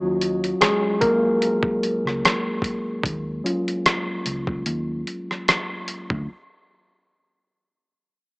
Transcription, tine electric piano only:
0, 0, Header, 1, 2, 480
1, 0, Start_track
1, 0, Key_signature, -6, "minor"
1, 0, Tempo, 810811
1, 1797, Time_signature, 4, 2, 24, 8
1, 4970, End_track
2, 0, Start_track
2, 0, Title_t, "Tine electric piano"
2, 0, Program_c, 0, 4
2, 0, Control_c, 0, 64, 127
2, 0, Note_on_c, 0, 54, 74
2, 0, Note_on_c, 0, 61, 44
2, 0, Note_on_c, 0, 65, 51
2, 0, Note_on_c, 0, 66, 92
2, 340, Note_off_c, 0, 54, 0
2, 360, Note_on_c, 0, 68, 88
2, 369, Note_on_c, 0, 56, 74
2, 373, Note_off_c, 0, 66, 0
2, 467, Note_off_c, 0, 68, 0
2, 474, Note_off_c, 0, 56, 0
2, 577, Note_off_c, 0, 61, 0
2, 578, Note_off_c, 0, 65, 0
2, 597, Note_on_c, 0, 70, 96
2, 608, Note_on_c, 0, 58, 80
2, 2037, Note_on_c, 0, 54, 57
2, 2040, Note_on_c, 0, 61, 52
2, 2044, Note_on_c, 0, 65, 60
2, 2733, Note_off_c, 0, 54, 0
2, 2735, Note_off_c, 0, 61, 0
2, 2737, Note_off_c, 0, 65, 0
2, 3213, Note_off_c, 0, 70, 0
2, 3218, Note_off_c, 0, 58, 0
2, 3724, Control_c, 0, 64, 0
2, 4970, End_track
0, 0, End_of_file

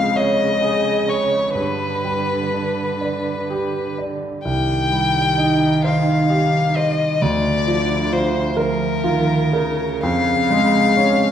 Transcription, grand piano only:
0, 0, Header, 1, 2, 480
1, 0, Start_track
1, 0, Key_signature, -3, "minor"
1, 0, Tempo, 930233
1, 800, Time_signature, 6, 3, 24, 8
1, 800, Tempo, 970874
1, 2240, Tempo, 914634
1, 4640, Tempo, 985222
1, 5120, Tempo, 924499
1, 5793, End_track
2, 0, Start_track
2, 0, Title_t, "Grand piano"
2, 0, Program_c, 0, 0
2, 0, Control_c, 0, 64, 127
2, 0, Note_on_c, 0, 41, 48
2, 0, Note_on_c, 0, 56, 36
2, 0, Note_on_c, 0, 65, 34
2, 82, Note_on_c, 0, 73, 39
2, 225, Note_off_c, 0, 65, 0
2, 318, Note_on_c, 0, 68, 37
2, 462, Note_off_c, 0, 73, 0
2, 559, Note_on_c, 0, 73, 34
2, 702, Note_off_c, 0, 68, 0
2, 785, Note_off_c, 0, 41, 0
2, 800, Note_on_c, 0, 43, 39
2, 801, Note_off_c, 0, 73, 0
2, 811, Note_off_c, 0, 56, 0
2, 811, Control_c, 0, 64, 0
2, 909, Control_c, 0, 64, 127
2, 1042, Note_on_c, 0, 55, 32
2, 1283, Note_on_c, 0, 62, 28
2, 1425, Note_off_c, 0, 55, 0
2, 1523, Note_on_c, 0, 74, 35
2, 1668, Note_off_c, 0, 62, 0
2, 1766, Note_on_c, 0, 67, 33
2, 1909, Note_off_c, 0, 74, 0
2, 2003, Note_on_c, 0, 74, 32
2, 2148, Note_off_c, 0, 67, 0
2, 2219, Note_off_c, 0, 43, 0
2, 2234, Note_on_c, 0, 36, 41
2, 2238, Note_off_c, 0, 74, 0
2, 2247, Control_c, 0, 64, 0
2, 2340, Control_c, 0, 64, 127
2, 2476, Note_on_c, 0, 55, 31
2, 2719, Note_on_c, 0, 63, 33
2, 2866, Note_off_c, 0, 55, 0
2, 2965, Note_on_c, 0, 72, 38
2, 3107, Note_off_c, 0, 63, 0
2, 3205, Note_on_c, 0, 67, 35
2, 3349, Note_off_c, 0, 72, 0
2, 3448, Note_on_c, 0, 72, 34
2, 3585, Note_off_c, 0, 67, 0
2, 3657, Note_off_c, 0, 36, 0
2, 3682, Note_off_c, 0, 72, 0
2, 3685, Note_on_c, 0, 38, 45
2, 3690, Control_c, 0, 64, 0
2, 3769, Control_c, 0, 64, 127
2, 3923, Note_on_c, 0, 53, 37
2, 4158, Note_on_c, 0, 65, 36
2, 4300, Note_off_c, 0, 53, 0
2, 4394, Note_on_c, 0, 70, 44
2, 4539, Note_off_c, 0, 65, 0
2, 4642, Note_on_c, 0, 65, 44
2, 4781, Note_off_c, 0, 70, 0
2, 4883, Note_on_c, 0, 70, 40
2, 5025, Note_off_c, 0, 65, 0
2, 5100, Note_off_c, 0, 38, 0
2, 5120, Note_off_c, 0, 70, 0
2, 5125, Note_on_c, 0, 41, 51
2, 5127, Control_c, 0, 64, 0
2, 5201, Control_c, 0, 64, 127
2, 5371, Note_on_c, 0, 56, 42
2, 5611, Note_on_c, 0, 61, 35
2, 5611, Note_on_c, 0, 73, 37
2, 5747, Note_off_c, 0, 56, 0
2, 5793, Note_off_c, 0, 41, 0
2, 5793, Note_off_c, 0, 61, 0
2, 5793, Note_off_c, 0, 73, 0
2, 5793, End_track
0, 0, End_of_file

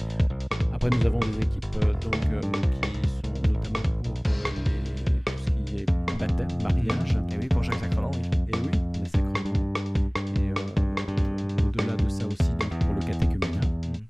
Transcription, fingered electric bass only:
0, 0, Header, 1, 2, 480
1, 0, Start_track
1, 0, Key_signature, 0, "major"
1, 0, Tempo, 406780
1, 1193, Time_signature, 4, 2, 24, 8
1, 16521, End_track
2, 0, Start_track
2, 0, Title_t, "Fingered electric bass"
2, 0, Program_c, 0, 33
2, 2, Note_on_c, 0, 33, 94
2, 313, Note_off_c, 0, 33, 0
2, 357, Note_on_c, 0, 36, 102
2, 564, Note_off_c, 0, 36, 0
2, 600, Note_on_c, 0, 33, 87
2, 901, Note_off_c, 0, 33, 0
2, 954, Note_on_c, 0, 33, 92
2, 1158, Note_off_c, 0, 33, 0
2, 1191, Note_on_c, 0, 31, 109
2, 1505, Note_off_c, 0, 31, 0
2, 1561, Note_on_c, 0, 31, 92
2, 1861, Note_off_c, 0, 31, 0
2, 1917, Note_on_c, 0, 31, 90
2, 2119, Note_off_c, 0, 31, 0
2, 2150, Note_on_c, 0, 31, 103
2, 2259, Note_off_c, 0, 31, 0
2, 2278, Note_on_c, 0, 28, 100
2, 2483, Note_off_c, 0, 28, 0
2, 2522, Note_on_c, 0, 38, 92
2, 2820, Note_off_c, 0, 38, 0
2, 2868, Note_on_c, 0, 43, 96
2, 3073, Note_off_c, 0, 43, 0
2, 3105, Note_on_c, 0, 36, 117
2, 3420, Note_off_c, 0, 36, 0
2, 3473, Note_on_c, 0, 36, 86
2, 3774, Note_off_c, 0, 36, 0
2, 3820, Note_on_c, 0, 36, 88
2, 4137, Note_off_c, 0, 36, 0
2, 4187, Note_on_c, 0, 33, 95
2, 4285, Note_off_c, 0, 33, 0
2, 4303, Note_on_c, 0, 31, 76
2, 4520, Note_off_c, 0, 31, 0
2, 4538, Note_on_c, 0, 33, 84
2, 4757, Note_off_c, 0, 33, 0
2, 4782, Note_on_c, 0, 35, 83
2, 4999, Note_off_c, 0, 35, 0
2, 5014, Note_on_c, 0, 36, 92
2, 5333, Note_off_c, 0, 36, 0
2, 5383, Note_on_c, 0, 36, 90
2, 6098, Note_off_c, 0, 36, 0
2, 6215, Note_on_c, 0, 36, 74
2, 6834, Note_off_c, 0, 36, 0
2, 6939, Note_on_c, 0, 41, 93
2, 7256, Note_off_c, 0, 41, 0
2, 7311, Note_on_c, 0, 41, 93
2, 8023, Note_off_c, 0, 41, 0
2, 8138, Note_on_c, 0, 41, 76
2, 8757, Note_off_c, 0, 41, 0
2, 8860, Note_on_c, 0, 41, 99
2, 9177, Note_off_c, 0, 41, 0
2, 9234, Note_on_c, 0, 41, 98
2, 9946, Note_off_c, 0, 41, 0
2, 10064, Note_on_c, 0, 41, 81
2, 10681, Note_off_c, 0, 41, 0
2, 10788, Note_on_c, 0, 43, 94
2, 11103, Note_off_c, 0, 43, 0
2, 11151, Note_on_c, 0, 43, 90
2, 11865, Note_off_c, 0, 43, 0
2, 11980, Note_on_c, 0, 43, 75
2, 12600, Note_off_c, 0, 43, 0
2, 12705, Note_on_c, 0, 43, 96
2, 13022, Note_off_c, 0, 43, 0
2, 13072, Note_on_c, 0, 43, 88
2, 13788, Note_off_c, 0, 43, 0
2, 13905, Note_on_c, 0, 43, 83
2, 14525, Note_off_c, 0, 43, 0
2, 14631, Note_on_c, 0, 40, 98
2, 14948, Note_off_c, 0, 40, 0
2, 15000, Note_on_c, 0, 40, 98
2, 15715, Note_off_c, 0, 40, 0
2, 15843, Note_on_c, 0, 40, 79
2, 16458, Note_off_c, 0, 40, 0
2, 16521, End_track
0, 0, End_of_file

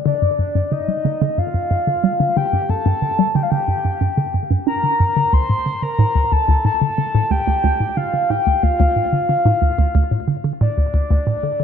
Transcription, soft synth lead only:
0, 0, Header, 1, 2, 480
1, 0, Start_track
1, 0, Key_signature, -2, "minor"
1, 0, Tempo, 659341
1, 43, Time_signature, 4, 2, 24, 8
1, 8472, End_track
2, 0, Start_track
2, 0, Title_t, "Soft synth lead"
2, 0, Program_c, 0, 80
2, 47, Note_on_c, 0, 74, 102
2, 526, Note_on_c, 0, 75, 90
2, 537, Note_off_c, 0, 74, 0
2, 1008, Note_on_c, 0, 77, 97
2, 1019, Note_off_c, 0, 75, 0
2, 1720, Note_off_c, 0, 77, 0
2, 1725, Note_on_c, 0, 79, 97
2, 1964, Note_on_c, 0, 81, 109
2, 1975, Note_off_c, 0, 79, 0
2, 2444, Note_on_c, 0, 79, 80
2, 2454, Note_off_c, 0, 81, 0
2, 2495, Note_on_c, 0, 77, 69
2, 2506, Note_off_c, 0, 79, 0
2, 2550, Note_on_c, 0, 79, 88
2, 2561, Note_off_c, 0, 77, 0
2, 3165, Note_off_c, 0, 79, 0
2, 3402, Note_on_c, 0, 82, 112
2, 3883, Note_on_c, 0, 84, 121
2, 3894, Note_off_c, 0, 82, 0
2, 4243, Note_on_c, 0, 82, 113
2, 4254, Note_off_c, 0, 84, 0
2, 4604, Note_on_c, 0, 81, 102
2, 4615, Note_off_c, 0, 82, 0
2, 4839, Note_off_c, 0, 81, 0
2, 4843, Note_on_c, 0, 81, 113
2, 5322, Note_on_c, 0, 79, 101
2, 5333, Note_off_c, 0, 81, 0
2, 5803, Note_on_c, 0, 77, 94
2, 5814, Note_off_c, 0, 79, 0
2, 6045, Note_on_c, 0, 79, 93
2, 6055, Note_off_c, 0, 77, 0
2, 6284, Note_on_c, 0, 77, 88
2, 6295, Note_off_c, 0, 79, 0
2, 6756, Note_off_c, 0, 77, 0
2, 6761, Note_on_c, 0, 77, 84
2, 7453, Note_off_c, 0, 77, 0
2, 7725, Note_on_c, 0, 74, 108
2, 8472, Note_off_c, 0, 74, 0
2, 8472, End_track
0, 0, End_of_file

